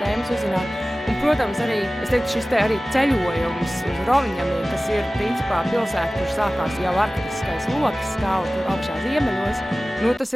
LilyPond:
<<
  \new Staff \with { instrumentName = "Lead electric guitar" } { \time 4/4 \key d \major \tempo 4 = 118 b'8 cis''8 d''4 fis''8. d''4~ d''16 | cis''4 b'4 a'8 b'4 b'8~ | b'8 cis''8 e''4 g''8. e''4~ e''16 | cis''4 b'4 a'8 b'4 b'8~ |
b'8 cis''8 d''4 fis''8. d''4~ d''16 | }
  \new Staff \with { instrumentName = "Overdriven electric guitar" } { \time 4/4 \key d \major d8 b8 a'8 fis'8 a'8 b8 fis'8 b8 | d8 b8 a'8 fis'8 a'8 b8 fis'8 cis8 | cis8 a8 g'8 e'8 g'8 a8 e'8 a8 | cis8 a8 g'8 e'8 g'8 a8 e'8 a8 |
d8 b8 a'8 fis'8 a'8 b8 fis'8 b8 | }
  \new Staff \with { instrumentName = "Picked electric bass" } { \clef bass \time 4/4 \key d \major d,8 d,8 d,8 d,8 b,8 d,8 a,8 d,8 | d,8 d,8 d,8 d,8 a,,8 d,8 b,,8 cis,8 | cis,8 cis,8 cis,8 cis,8 b,8 cis,8 g,8 cis,8 | cis,8 cis,8 cis,8 cis,8 g,,8 cis,8 b,,8 cis,8 |
d,8 d,8 d,8 d,8 b,8 d,8 a,8 d,8 | }
  \new DrumStaff \with { instrumentName = "Drums" } \drummode { \time 4/4 <cymc bd>8 hho8 <hho sn>8 hho8 <hho bd>8 <hho bd>8 <hho sn>8 hho8 | <hho bd>8 hho8 <hho sn>8 hho8 <hho bd>8 <hho bd>8 <hho sn>8 <hho bd>8 | hho8 hho8 <hho sn>8 hho8 <hho bd>8 <hho bd>8 <hho sn>8 hho8 | <hho bd>8 hho8 <hho sn>8 hho8 <hho bd>8 <hho bd>8 <hho sn>8 hho8 |
<hho bd>8 hho8 <hho sn>8 hho8 <hho bd>8 <hho bd>8 <hho sn>8 hho8 | }
>>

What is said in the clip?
tēmas uzzināt. Un, protams, arī teiktu, šis te arī ceļojums uz Rovaņamī, kas ir principā pilsēta, kur sākās jau arktiskais lokus, tālu tur augšā ziemeļos. Nu, tas